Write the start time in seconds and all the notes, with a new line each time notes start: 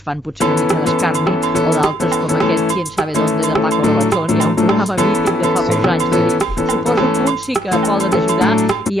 0.40 E3 B3 C#4 A4, high agogo, shaker
0.57 shaker
0.69 cross-stick, shaker
0.85 E3 B3 C#4 A4, high agogo, shaker
0.99 shaker
1.14 high agogo, shaker
1.26 E3 B3 C#4 A4, cross-stick
1.43 high agogo, shaker
1.55 E3 B3 C#4 A4, shaker
1.72 shaker
1.83 cross-stick, high agogo, shaker
2.00 E3 B3 C#4 A4, shaker
2.12 high agogo, low woodblock, shaker
2.28 E3 B3 C#4 A4, shaker
2.40 E3 A3 C#4 A4, cross-stick, high agogo
2.57 shaker
2.69 high agogo, shaker
2.86 shaker
2.98 cross-stick, shaker
3.14 E3 A3 C#4 A4, high agogo, shaker
3.27 shaker
3.43 high agogo, shaker
3.55 E3 A3 C#4 A4, cross-stick
3.71 high agogo, shaker
3.83 A2 F#3 A3 D4 A4, shaker
4.01 shaker
4.12 cross-stick, high agogo, shaker
4.28 A2 F#3 A3 D4 A4, shaker
4.40 high agogo, low woodblock, shaker
4.57 A2 F#3 A3 D4 A4, shaker
4.69 cross-stick, high agogo
4.86 shaker
4.97 E3 B3 C#4 A4, high agogo, shaker
5.15 shaker
5.26 cross-stick, shaker
5.42 E3 B3 C#4 A4, high agogo, shaker
5.56 shaker
5.72 high agogo, shaker
5.83 E3 B3 C#4 A4, cross-stick
6.00 high agogo, shaker
6.12 E3 B3 C#4 A4, shaker
6.29 shaker
6.40 cross-stick, high agogo, shaker
6.57 E3 B3 C#4 A4, shaker
6.69 high agogo, low woodblock, shaker
6.86 E3 B3 C#4 A4, shaker
6.97 E3 A3 C#4 A4, cross-stick, high agogo
7.14 shaker
7.27 high agogo, shaker
7.43 shaker
7.55 cross-stick, shaker
7.71 E3 A3 C#4 A4, high agogo, shaker
7.83 low woodblock, shaker
8.00 high agogo, shaker
8.12 E3 A3 C#4 A4, cross-stick, shaker
8.28 high agogo, shaker
8.41 A2 F#3 A3 D4 A4, shaker
8.58 shaker
8.69 cross-stick, high agogo, shaker
8.86 A2 F#3 A3 D4 A4, shaker